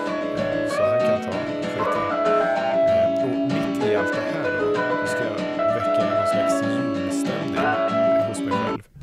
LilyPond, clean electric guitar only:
\new Staff \with { instrumentName = "Clean electric guitar" } { \time 4/4 \key e \mixolydian \tempo 4 = 192 cis''4 cis''4 dis''4. r8 | r4. <b' d''>8 <b' d''>8 <gis' e''>8 <gis' e''>8 <e'' g''>8 | <e'' g''>8 e''2. r8 | gis'8 b'8 cis''4 b'8 gis'8 b'8 b'8~ |
b'8 r8 \tuplet 3/2 { r4 e''8 d''8 e''8 e''8 d''8 e''8 e''8 } | \tuplet 3/2 { e''8 e''8 cis''8~ } cis''4. r4. | <a' fis''>8 <cis'' e''>8 e''4 r4 b'8 a'8 | }